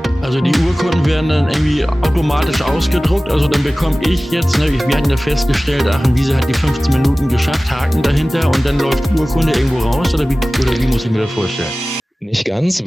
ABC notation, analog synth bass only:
X:1
M:4/4
L:1/16
Q:1/4=120
K:Fmix
V:1 name="Analog synth bass" clef=bass
F,,2 z F, z F,, z F,, z2 F,,2 F,,2 B,,,2 | C,,2 C,,2 C,,2 C,,2 B,,,2 C,,2 C,,2 G,,,2 | F,,,2 z F,, z F,,, z F,,, z2 F,,,2 B,,,2 E,,2 | E,,2 E,,2 E,,2 D,,2 E,,2 E,,2 E,,2 E,,2 |
F,,,2 z F,, z F,,, z F,,, z2 F,,,2 B,,,2 G,,,2 | F,,,2 F,,,2 F,,,2 F,,,2 z8 |]